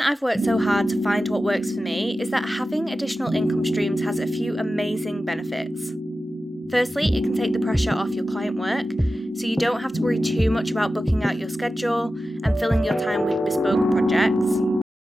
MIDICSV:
0, 0, Header, 1, 3, 480
1, 0, Start_track
1, 0, Tempo, 833333
1, 228, Time_signature, 4, 2, 24, 8
1, 8535, End_track
2, 0, Start_track
2, 0, Title_t, "Tine electric piano"
2, 0, Program_c, 0, 4
2, 201, Note_on_c, 0, 55, 70
2, 214, Note_on_c, 0, 57, 60
2, 225, Note_on_c, 0, 59, 59
2, 239, Note_on_c, 0, 62, 57
2, 250, Note_on_c, 0, 66, 68
2, 344, Control_c, 0, 64, 127
2, 1871, Note_off_c, 0, 55, 0
2, 1878, Note_off_c, 0, 57, 0
2, 1880, Note_on_c, 0, 52, 59
2, 1883, Note_off_c, 0, 59, 0
2, 1890, Note_off_c, 0, 62, 0
2, 1892, Note_on_c, 0, 57, 53
2, 1896, Note_off_c, 0, 66, 0
2, 1905, Note_on_c, 0, 59, 59
2, 1916, Control_c, 0, 64, 0
2, 1917, Note_on_c, 0, 62, 57
2, 1931, Note_on_c, 0, 66, 71
2, 2014, Control_c, 0, 64, 127
2, 3791, Note_off_c, 0, 52, 0
2, 3797, Note_off_c, 0, 57, 0
2, 3803, Note_off_c, 0, 59, 0
2, 3809, Note_off_c, 0, 62, 0
2, 3816, Note_off_c, 0, 66, 0
2, 4044, Note_on_c, 0, 55, 67
2, 4057, Note_on_c, 0, 57, 58
2, 4069, Note_on_c, 0, 59, 63
2, 4074, Control_c, 0, 64, 0
2, 4081, Note_on_c, 0, 62, 63
2, 4093, Note_on_c, 0, 66, 73
2, 4169, Control_c, 0, 64, 127
2, 5713, Note_off_c, 0, 55, 0
2, 5719, Note_off_c, 0, 57, 0
2, 5723, Note_on_c, 0, 52, 60
2, 5725, Note_off_c, 0, 59, 0
2, 5731, Note_off_c, 0, 62, 0
2, 5735, Note_on_c, 0, 57, 58
2, 5737, Note_off_c, 0, 66, 0
2, 5747, Note_on_c, 0, 59, 59
2, 5756, Control_c, 0, 64, 0
2, 5760, Note_on_c, 0, 62, 58
2, 5771, Note_on_c, 0, 66, 64
2, 5860, Control_c, 0, 64, 127
2, 7171, Note_off_c, 0, 62, 0
2, 7177, Note_off_c, 0, 66, 0
2, 7185, Note_on_c, 0, 74, 66
2, 7327, Note_off_c, 0, 74, 0
2, 7334, Note_on_c, 0, 74, 60
2, 7336, Note_on_c, 0, 69, 52
2, 7423, Note_off_c, 0, 74, 0
2, 7425, Note_off_c, 0, 69, 0
2, 7427, Note_on_c, 0, 71, 68
2, 7427, Note_on_c, 0, 78, 70
2, 7431, Note_on_c, 0, 66, 55
2, 7562, Note_off_c, 0, 78, 0
2, 7565, Note_off_c, 0, 71, 0
2, 7567, Note_off_c, 0, 66, 0
2, 7573, Note_on_c, 0, 69, 64
2, 7573, Note_on_c, 0, 81, 58
2, 7575, Note_on_c, 0, 64, 55
2, 7632, Note_off_c, 0, 52, 0
2, 7638, Note_off_c, 0, 57, 0
2, 7644, Note_off_c, 0, 59, 0
2, 7801, Note_off_c, 0, 69, 0
2, 7802, Note_off_c, 0, 64, 0
2, 7812, Note_on_c, 0, 66, 57
2, 7815, Note_on_c, 0, 61, 48
2, 7885, Note_off_c, 0, 81, 0
2, 7894, Note_on_c, 0, 55, 86
2, 7901, Note_on_c, 0, 57, 76
2, 7907, Note_on_c, 0, 59, 70
2, 7912, Note_off_c, 0, 66, 0
2, 7912, Note_on_c, 0, 62, 77
2, 7916, Control_c, 0, 64, 0
2, 7919, Note_on_c, 0, 66, 95
2, 8007, Control_c, 0, 64, 127
2, 8042, Note_off_c, 0, 61, 0
2, 8535, Note_off_c, 0, 55, 0
2, 8535, Note_off_c, 0, 57, 0
2, 8535, Note_off_c, 0, 59, 0
2, 8535, Note_off_c, 0, 62, 0
2, 8535, Note_off_c, 0, 66, 0
2, 8535, End_track
3, 0, Start_track
3, 0, Title_t, "Drums"
3, 4064, Note_on_c, 9, 36, 104
3, 4069, Note_on_c, 9, 42, 90
3, 4122, Note_off_c, 9, 36, 0
3, 4127, Note_off_c, 9, 42, 0
3, 4311, Note_on_c, 9, 42, 62
3, 4368, Note_off_c, 9, 42, 0
3, 4460, Note_on_c, 9, 36, 81
3, 4518, Note_off_c, 9, 36, 0
3, 4545, Note_on_c, 9, 42, 67
3, 4557, Note_on_c, 9, 38, 117
3, 4603, Note_off_c, 9, 42, 0
3, 4614, Note_off_c, 9, 38, 0
3, 4796, Note_on_c, 9, 42, 59
3, 4853, Note_off_c, 9, 42, 0
3, 5021, Note_on_c, 9, 42, 72
3, 5079, Note_off_c, 9, 42, 0
3, 5178, Note_on_c, 9, 36, 83
3, 5235, Note_off_c, 9, 36, 0
3, 5266, Note_on_c, 9, 42, 66
3, 5323, Note_off_c, 9, 42, 0
3, 5514, Note_on_c, 9, 38, 113
3, 5514, Note_on_c, 9, 42, 79
3, 5572, Note_off_c, 9, 38, 0
3, 5572, Note_off_c, 9, 42, 0
3, 5746, Note_on_c, 9, 42, 55
3, 5803, Note_off_c, 9, 42, 0
3, 5984, Note_on_c, 9, 36, 105
3, 5988, Note_on_c, 9, 42, 86
3, 6042, Note_off_c, 9, 36, 0
3, 6045, Note_off_c, 9, 42, 0
3, 6227, Note_on_c, 9, 42, 61
3, 6285, Note_off_c, 9, 42, 0
3, 6380, Note_on_c, 9, 36, 84
3, 6437, Note_off_c, 9, 36, 0
3, 6464, Note_on_c, 9, 42, 68
3, 6476, Note_on_c, 9, 38, 125
3, 6522, Note_off_c, 9, 42, 0
3, 6533, Note_off_c, 9, 38, 0
3, 6715, Note_on_c, 9, 42, 68
3, 6773, Note_off_c, 9, 42, 0
3, 6942, Note_on_c, 9, 42, 67
3, 6999, Note_off_c, 9, 42, 0
3, 7175, Note_on_c, 9, 36, 75
3, 7185, Note_on_c, 9, 42, 74
3, 7232, Note_off_c, 9, 36, 0
3, 7242, Note_off_c, 9, 42, 0
3, 7321, Note_on_c, 9, 36, 83
3, 7379, Note_off_c, 9, 36, 0
3, 7435, Note_on_c, 9, 38, 102
3, 7435, Note_on_c, 9, 42, 76
3, 7493, Note_off_c, 9, 38, 0
3, 7493, Note_off_c, 9, 42, 0
3, 7668, Note_on_c, 9, 42, 51
3, 7725, Note_off_c, 9, 42, 0
3, 8535, End_track
0, 0, End_of_file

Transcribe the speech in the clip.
I've worked so hard to find what works for me is that having additional income streams has a few amazing benefits. Firstly, it can take the pressure off your client work, so you don't have to worry too much about booking out your schedule and filling your time with bespoke projects.